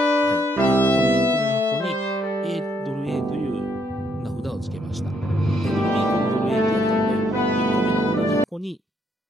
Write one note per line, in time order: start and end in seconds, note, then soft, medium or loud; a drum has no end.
0.00 0.56 D4 loud
0.00 0.53 B4 loud
0.56 1.25 C2 loud
0.56 0.87 C3 loud
0.56 0.87 G3 loud
0.56 0.95 C4 loud
0.56 1.76 E5 loud
0.98 1.39 B3 loud
1.38 1.76 A3 loud
1.79 3.01 G3 loud
1.79 2.21 C5 loud
2.21 3.02 A4 medium
3.05 3.77 G1 medium
3.05 3.12 G2 soft
3.05 3.38 B2 medium
3.05 3.38 A3 medium
3.05 5.17 B3 medium
3.05 4.77 G4 medium
3.13 3.20 G2 soft
3.21 3.27 G2 soft
3.28 3.35 G2 soft
3.36 3.42 G2 soft
3.43 3.50 G2 soft
3.51 3.58 G2 medium
3.59 3.65 G2 soft
3.67 3.73 G2 soft
3.75 3.81 G2 medium
3.82 3.88 G2 medium
3.90 3.96 G2 medium
3.98 4.04 G2 medium
4.05 4.12 G2 medium
4.13 4.20 G2 medium
4.21 4.27 G2 medium
4.29 4.35 G2 medium
4.36 4.43 G2 medium
4.44 4.50 G2 medium
4.52 4.58 G2 medium
4.59 4.66 G2 medium
4.67 4.74 G2 medium
4.75 4.82 G2 medium
4.83 4.89 G2 medium
4.90 4.97 G2 medium
4.98 5.05 G2 medium
5.06 5.13 G2 medium
5.14 5.21 G2 loud
5.22 5.29 G2 loud
5.30 5.37 G2 loud
5.38 5.45 G2 loud
5.46 5.52 G2 loud
5.54 5.61 G2 loud
5.64 8.44 G1 medium
5.64 6.86 G2 loud
5.64 6.45 B2 loud
5.64 6.45 G3 loud
5.64 6.45 A3 medium
5.64 6.45 G4 loud
5.64 tam-tam medium
6.49 7.28 B2 medium
6.49 7.28 A3 loud
6.49 7.28 A4 loud
7.31 8.10 B2 medium
7.31 8.10 A3 medium
7.31 8.10 B3 loud
7.31 8.10 B4 loud
8.14 8.44 B2 loud
8.14 8.44 A3 loud
8.14 8.44 D4 loud
8.14 8.44 D5 loud